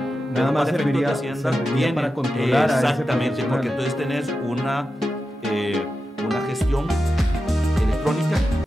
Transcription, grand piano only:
0, 0, Header, 1, 2, 480
1, 0, Start_track
1, 0, Tempo, 582524
1, 1608, Time_signature, 4, 2, 24, 8
1, 7120, End_track
2, 0, Start_track
2, 0, Title_t, "Grand piano"
2, 0, Program_c, 0, 0
2, 0, Note_on_c, 0, 60, 96
2, 370, Note_off_c, 0, 60, 0
2, 397, Note_on_c, 0, 61, 90
2, 1329, Note_off_c, 0, 61, 0
2, 2021, Note_on_c, 0, 60, 66
2, 2076, Note_on_c, 0, 58, 96
2, 2082, Note_off_c, 0, 60, 0
2, 2529, Note_off_c, 0, 58, 0
2, 2558, Note_on_c, 0, 63, 117
2, 3037, Note_on_c, 0, 61, 102
2, 3057, Note_off_c, 0, 63, 0
2, 3265, Note_off_c, 0, 61, 0
2, 3276, Note_on_c, 0, 60, 91
2, 4209, Note_off_c, 0, 60, 0
2, 5197, Note_on_c, 0, 67, 127
2, 5650, Note_off_c, 0, 67, 0
2, 5674, Note_on_c, 0, 65, 103
2, 6156, Note_on_c, 0, 63, 97
2, 6176, Note_off_c, 0, 65, 0
2, 6396, Note_on_c, 0, 67, 116
2, 6409, Note_off_c, 0, 63, 0
2, 6522, Note_on_c, 0, 63, 114
2, 6533, Note_off_c, 0, 67, 0
2, 6856, Note_off_c, 0, 63, 0
2, 6875, Note_on_c, 0, 61, 89
2, 7120, Note_off_c, 0, 61, 0
2, 7120, End_track
0, 0, End_of_file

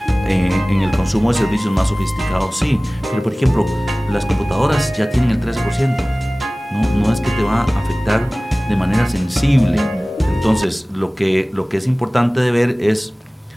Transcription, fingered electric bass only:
0, 0, Header, 1, 2, 480
1, 0, Start_track
1, 0, Tempo, 842933
1, 48, Time_signature, 4, 2, 24, 8
1, 6059, End_track
2, 0, Start_track
2, 0, Title_t, "Fingered electric bass"
2, 0, Program_c, 0, 33
2, 53, Note_on_c, 0, 32, 84
2, 278, Note_off_c, 0, 32, 0
2, 295, Note_on_c, 0, 31, 98
2, 519, Note_off_c, 0, 31, 0
2, 532, Note_on_c, 0, 31, 86
2, 874, Note_off_c, 0, 31, 0
2, 1012, Note_on_c, 0, 32, 92
2, 1238, Note_off_c, 0, 32, 0
2, 1256, Note_on_c, 0, 32, 76
2, 1368, Note_off_c, 0, 32, 0
2, 1493, Note_on_c, 0, 34, 87
2, 1718, Note_off_c, 0, 34, 0
2, 1971, Note_on_c, 0, 34, 97
2, 2197, Note_off_c, 0, 34, 0
2, 2216, Note_on_c, 0, 32, 88
2, 2440, Note_off_c, 0, 32, 0
2, 2453, Note_on_c, 0, 32, 92
2, 2794, Note_off_c, 0, 32, 0
2, 2932, Note_on_c, 0, 34, 106
2, 3157, Note_off_c, 0, 34, 0
2, 3177, Note_on_c, 0, 34, 78
2, 3289, Note_off_c, 0, 34, 0
2, 3414, Note_on_c, 0, 36, 94
2, 3639, Note_off_c, 0, 36, 0
2, 3894, Note_on_c, 0, 34, 101
2, 4119, Note_off_c, 0, 34, 0
2, 4138, Note_on_c, 0, 32, 90
2, 4361, Note_off_c, 0, 32, 0
2, 4373, Note_on_c, 0, 32, 87
2, 4715, Note_off_c, 0, 32, 0
2, 4853, Note_on_c, 0, 34, 100
2, 5078, Note_off_c, 0, 34, 0
2, 5098, Note_on_c, 0, 34, 76
2, 5209, Note_off_c, 0, 34, 0
2, 5334, Note_on_c, 0, 36, 81
2, 5559, Note_off_c, 0, 36, 0
2, 5812, Note_on_c, 0, 29, 98
2, 6038, Note_off_c, 0, 29, 0
2, 6059, End_track
0, 0, End_of_file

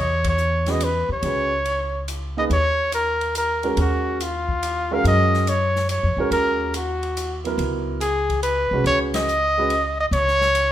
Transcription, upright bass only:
0, 0, Header, 1, 2, 480
1, 0, Start_track
1, 0, Tempo, 423729
1, 1398, Time_signature, 3, 2, 24, 8
1, 12133, End_track
2, 0, Start_track
2, 0, Title_t, "Upright bass"
2, 0, Program_c, 0, 32
2, 0, Note_on_c, 0, 40, 80
2, 1191, Note_off_c, 0, 40, 0
2, 1230, Note_on_c, 0, 39, 63
2, 1381, Note_off_c, 0, 39, 0
2, 1388, Note_on_c, 0, 37, 77
2, 2789, Note_off_c, 0, 37, 0
2, 2829, Note_on_c, 0, 39, 73
2, 4229, Note_off_c, 0, 39, 0
2, 4271, Note_on_c, 0, 39, 80
2, 5669, Note_off_c, 0, 39, 0
2, 5710, Note_on_c, 0, 42, 81
2, 6788, Note_off_c, 0, 42, 0
2, 6834, Note_on_c, 0, 41, 57
2, 6979, Note_off_c, 0, 41, 0
2, 6986, Note_on_c, 0, 40, 65
2, 7140, Note_off_c, 0, 40, 0
2, 7147, Note_on_c, 0, 39, 75
2, 8546, Note_off_c, 0, 39, 0
2, 8584, Note_on_c, 0, 37, 79
2, 9828, Note_off_c, 0, 37, 0
2, 9868, Note_on_c, 0, 36, 63
2, 10011, Note_off_c, 0, 36, 0
2, 10017, Note_on_c, 0, 37, 74
2, 11422, Note_off_c, 0, 37, 0
2, 11456, Note_on_c, 0, 37, 75
2, 12133, Note_off_c, 0, 37, 0
2, 12133, End_track
0, 0, End_of_file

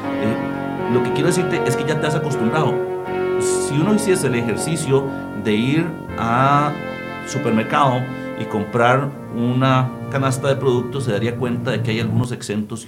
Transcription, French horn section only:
0, 0, Header, 1, 2, 480
1, 0, Start_track
1, 0, Tempo, 755668
1, 24, Time_signature, 4, 2, 24, 8
1, 4824, Tempo, 780234
1, 7681, End_track
2, 0, Start_track
2, 0, Title_t, "French horn section"
2, 0, Program_c, 0, 60
2, 23, Note_on_c, 0, 61, 127
2, 477, Note_off_c, 0, 61, 0
2, 499, Note_on_c, 0, 66, 117
2, 834, Note_off_c, 0, 66, 0
2, 871, Note_on_c, 0, 66, 117
2, 978, Note_off_c, 0, 66, 0
2, 980, Note_on_c, 0, 70, 113
2, 1435, Note_off_c, 0, 70, 0
2, 1463, Note_on_c, 0, 66, 119
2, 1796, Note_off_c, 0, 66, 0
2, 1824, Note_on_c, 0, 66, 105
2, 1877, Note_off_c, 0, 66, 0
2, 1936, Note_on_c, 0, 66, 122
2, 2311, Note_off_c, 0, 66, 0
2, 2419, Note_on_c, 0, 61, 104
2, 2756, Note_off_c, 0, 61, 0
2, 2788, Note_on_c, 0, 61, 102
2, 2895, Note_on_c, 0, 66, 100
2, 2898, Note_off_c, 0, 61, 0
2, 3123, Note_off_c, 0, 66, 0
2, 3137, Note_on_c, 0, 61, 92
2, 3594, Note_off_c, 0, 61, 0
2, 3849, Note_on_c, 0, 53, 104
2, 4309, Note_off_c, 0, 53, 0
2, 4328, Note_on_c, 0, 60, 92
2, 4403, Note_off_c, 0, 60, 0
2, 4481, Note_on_c, 0, 65, 88
2, 4641, Note_off_c, 0, 65, 0
2, 4644, Note_on_c, 0, 62, 85
2, 4804, Note_off_c, 0, 62, 0
2, 4806, Note_on_c, 0, 60, 80
2, 5276, Note_on_c, 0, 57, 86
2, 5289, Note_off_c, 0, 60, 0
2, 5430, Note_off_c, 0, 57, 0
2, 5437, Note_on_c, 0, 57, 73
2, 5514, Note_off_c, 0, 57, 0
2, 5608, Note_on_c, 0, 57, 72
2, 5761, Note_off_c, 0, 57, 0
2, 5767, Note_on_c, 0, 58, 77
2, 7189, Note_off_c, 0, 58, 0
2, 7681, End_track
0, 0, End_of_file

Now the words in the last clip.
eh, lo que quiero decirte es que ya te has acostumbrado. Si uno hiciese el ejercicio de ir a supermercado y comprar una canasta de productos, se daría cuenta de que hay algunos exentos